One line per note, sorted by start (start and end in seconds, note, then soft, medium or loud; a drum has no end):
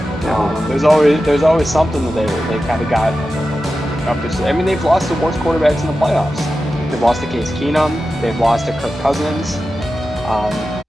0.00 0.14 B1 medium
0.00 0.18 B2 medium
0.00 0.18 F#3 medium
0.00 0.18 B3 medium
0.00 0.23 B3 soft
0.00 0.18 D#4 medium
0.00 0.23 D#4 soft
0.00 0.22 F#4 medium
0.04 0.21 B4 medium
0.20 0.48 A1 medium
0.20 0.83 A2 medium
0.20 0.56 A2 medium
0.20 0.83 E3 medium
0.20 0.57 E3 medium
0.20 0.67 A3 soft
0.20 0.57 A3 medium
0.20 0.67 C#4 soft
0.20 0.57 C#4 medium
0.20 0.67 E4 medium
0.20 0.54 A4 medium
0.20 kick medium
0.20 closed hi-hat medium
0.24 0.55 E4 medium
0.51 0.55 G#4 medium
0.55 0.83 A1 medium
0.55 0.91 C#4 medium
0.55 0.91 E4 medium
0.55 1.56 A4 loud
0.55 closed hi-hat medium
0.59 0.90 A3 soft
0.88 1.61 A1 medium
0.88 1.20 A2 medium
0.88 1.25 E3 medium
0.88 1.21 F#3 medium
0.88 1.25 A3 medium
0.88 snare loud
0.88 closed hi-hat loud
0.88 tambourine loud
0.93 1.26 C#4 medium
0.93 1.24 E4 medium
1.22 1.55 A2 medium
1.22 1.55 E3 medium
1.22 1.60 E4 medium
1.22 kick medium
1.22 closed hi-hat medium
1.28 1.60 A3 soft
1.28 1.60 C#4 soft
1.56 1.85 E1 medium
1.56 2.20 E2 medium
1.56 1.94 E2 medium
1.56 2.20 B2 medium
1.56 1.94 B2 loud
1.56 1.94 E3 medium
1.56 2.57 G#3 medium
1.56 2.57 B3 medium
1.56 2.58 E4 medium
1.56 kick loud
1.56 closed hi-hat medium
1.60 1.94 G#3 loud
1.60 1.93 B3 medium
1.60 1.93 E4 loud
1.93 2.19 E1 medium
1.93 2.26 E3 medium
1.93 2.28 G#3 medium
1.93 2.28 B3 medium
1.93 2.28 E4 medium
1.93 closed hi-hat medium
2.23 2.53 E1 medium
2.23 2.58 E2 medium
2.23 2.62 E3 medium
2.23 2.59 B4 loud
2.23 2.28 C#5 medium
2.28 2.59 C#3 medium
2.28 2.63 G#3 medium
2.28 2.62 B3 medium
2.28 2.61 E4 medium
2.28 2.61 D5 loud
2.28 snare loud
2.28 closed hi-hat loud
2.28 tambourine loud
2.60 2.88 E1 loud
2.60 2.93 E2 medium
2.60 2.93 B2 medium
2.60 2.96 G#3 soft
2.60 2.97 B3 soft
2.60 2.97 E4 soft
2.60 2.93 B4 medium
2.60 2.96 D5 loud
2.60 kick medium
2.60 closed hi-hat medium
2.66 2.96 E3 soft
2.94 3.22 D2 loud
2.94 3.58 D3 medium
2.94 3.31 D3 medium
2.94 3.94 F#3 soft
2.94 3.95 A3 soft
2.94 3.58 A3 medium
2.94 3.31 A3 medium
2.94 3.95 D4 medium
2.94 3.30 D4 medium
2.94 3.28 F#4 medium
2.94 3.30 D5 medium
2.94 kick medium
2.94 closed hi-hat medium
2.98 3.28 F#4 medium
3.29 3.57 D2 medium
3.29 3.65 A3 soft
3.29 3.65 D4 medium
3.29 3.64 F#4 medium
3.29 3.64 B4 medium
3.29 closed hi-hat medium
3.34 3.66 E5 loud
3.64 4.16 C#2 medium
3.64 3.96 D3 medium
3.64 4.00 A3 medium
3.64 3.96 B3 medium
3.64 4.00 D4 medium
3.64 3.97 F#4 medium
3.64 3.98 B4 medium
3.64 3.99 E5 medium
3.64 snare loud
3.64 closed hi-hat medium
3.64 tambourine loud
3.99 4.30 D3 medium
3.99 4.30 A3 medium
3.99 4.34 A3 soft
3.99 4.34 D4 medium
3.99 4.33 F#4 medium
3.99 4.32 B4 medium
3.99 4.34 E5 loud
3.99 kick medium
3.99 closed hi-hat medium
4.33 4.59 B1 medium
4.33 4.95 B2 medium
4.33 4.68 B2 medium
4.33 4.68 F#3 medium
4.33 4.95 F#3 medium
4.33 5.67 F#3 medium
4.33 5.67 B3 medium
4.33 4.68 B3 medium
4.33 5.68 D#4 medium
4.33 4.67 D#4 medium
4.33 4.65 F#4 medium
4.33 6.36 B4 loud
4.33 kick loud
4.33 closed hi-hat loud
4.66 4.93 B1 medium
4.66 5.01 B3 soft
4.66 5.02 D#4 soft
4.66 5.02 F#4 medium
4.66 snare soft
4.66 closed hi-hat medium
5.00 5.28 B1 loud
5.00 5.32 B2 medium
5.00 5.36 F#3 medium
5.00 5.33 G#3 medium
5.00 5.37 B3 medium
5.00 5.36 D#4 medium
5.00 snare loud
5.00 closed hi-hat medium
5.00 tambourine loud
5.05 5.35 F#4 medium
5.34 5.62 B1 loud
5.34 5.66 B2 medium
5.34 5.67 F#3 medium
5.34 5.71 D#4 medium
5.34 5.70 F#4 medium
5.34 kick medium
5.34 closed hi-hat medium
5.39 5.70 B3 soft
5.68 5.96 D2 medium
5.68 6.32 D3 medium
5.68 6.05 D3 medium
5.68 7.03 F#3 medium
5.68 7.03 A3 medium
5.68 6.32 A3 loud
5.68 6.05 A3 loud
5.68 7.04 D4 medium
5.68 6.05 D4 medium
5.68 kick medium
5.68 closed hi-hat medium
5.72 6.04 F#4 loud
6.04 6.31 D2 medium
6.04 6.38 A3 medium
6.04 6.39 D4 medium
6.04 6.39 F#4 medium
6.04 closed hi-hat medium
6.37 6.90 D2 medium
6.37 6.69 D3 medium
6.37 6.73 D3 medium
6.37 6.74 A3 medium
6.37 6.70 B3 medium
6.37 6.73 D4 medium
6.37 6.71 F#4 medium
6.37 snare loud
6.37 closed hi-hat loud
6.37 tambourine loud
6.72 7.04 D3 medium
6.72 7.04 A3 medium
6.72 7.08 A3 medium
6.72 7.08 D4 medium
6.72 7.07 F#4 medium
6.72 kick medium
6.90 snare medium
7.05 7.39 E1 medium
7.05 7.38 E2 medium
7.05 7.42 E2 medium
7.05 7.38 B2 medium
7.05 7.42 B2 medium
7.05 7.42 E3 medium
7.05 7.42 G#3 medium
7.05 7.41 B3 medium
7.05 8.44 E4 medium
7.05 8.44 G#4 medium
7.05 7.40 G#4 medium
7.05 8.44 B4 medium
7.05 7.79 B4 medium
7.05 kick medium
7.05 closed hi-hat medium
7.41 7.74 E1 medium
7.41 7.72 E2 medium
7.41 7.73 B2 medium
7.41 7.76 E3 soft
7.41 7.76 G#3 soft
7.41 7.76 B3 medium
7.41 7.76 G#4 soft
7.41 kick medium
7.41 closed hi-hat medium
7.75 8.08 E1 medium
7.75 8.07 E2 medium
7.75 8.11 E2 medium
7.75 8.07 B2 medium
7.75 8.11 B2 medium
7.75 8.11 E3 medium
7.75 8.11 G#3 medium
7.75 8.10 B3 medium
7.75 8.09 G#4 medium
7.75 8.41 F#5 loud
7.75 snare loud
7.75 closed hi-hat medium
7.75 tambourine loud
8.10 8.43 C#2 medium
8.10 8.42 E2 medium
8.10 8.42 B2 medium
8.10 8.44 E3 soft
8.10 8.45 G#3 soft
8.10 8.46 B3 soft
8.10 8.45 G#4 soft
8.10 closed hi-hat medium
8.28 snare soft
8.44 8.77 D2 medium
8.44 8.79 D3 medium
8.44 8.76 D3 medium
8.44 8.77 A3 medium
8.44 8.80 A3 medium
8.44 8.80 D4 medium
8.44 8.68 D#4 soft
8.44 8.78 F#4 medium
8.44 8.68 G4 medium
8.44 8.68 A#4 medium
8.44 8.79 E5 loud
8.44 kick medium
8.44 closed hi-hat medium
8.67 9.81 D4 medium
8.67 9.81 F#4 medium
8.67 9.82 A4 medium
8.79 9.11 B1 medium
8.79 9.11 D3 medium
8.79 9.13 A3 soft
8.79 9.11 B3 medium
8.79 9.13 D4 soft
8.79 9.14 F#4 soft
8.79 9.80 D5 medium
8.79 closed hi-hat medium
9.13 9.45 F#2 medium
9.13 9.45 D3 medium
9.13 9.48 D3 medium
9.13 9.45 A3 medium
9.13 9.48 A3 medium
9.13 9.48 D4 medium
9.13 9.47 F#4 medium
9.13 snare loud
9.13 closed hi-hat medium
9.13 tambourine loud
9.48 9.80 F#2 medium
9.48 9.79 D3 medium
9.48 9.80 A3 medium
9.48 9.83 A3 soft
9.48 9.84 D4 soft
9.48 9.83 F#4 medium
9.48 kick medium
9.48 closed hi-hat medium
9.81 10.14 B1 medium
9.81 10.17 B2 medium
9.81 10.14 B2 medium
9.81 10.17 F#3 medium
9.81 10.14 F#3 medium
9.81 10.17 B3 medium
9.81 10.83 D#4 medium
9.81 10.16 D#4 medium
9.81 10.83 F#4 medium
9.81 10.14 F#4 medium
9.81 10.83 B4 medium
9.81 10.83 D#5 medium
9.81 kick loud
9.81 closed hi-hat medium
10.00 snare soft
10.15 10.48 B1 medium
10.15 10.48 B2 medium
10.15 10.49 F#3 medium
10.15 10.50 B3 soft
10.15 10.51 D#4 soft
10.15 10.51 F#4 soft
10.15 kick medium
10.15 closed hi-hat medium
10.51 10.83 B1 medium
10.51 10.83 B2 medium
10.51 10.83 F#3 medium
10.51 10.83 B3 medium
10.51 10.83 D#4 medium
10.51 10.83 F#4 medium
10.51 snare loud
10.51 closed hi-hat medium
10.51 tambourine loud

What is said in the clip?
um, there's always there's always something that they they kind of got up their sleeve. I mean, they've lost the worst quarterbacks in the playoffs. They've lost to Case Keenum. They've lost to Kirk Cousins. Um,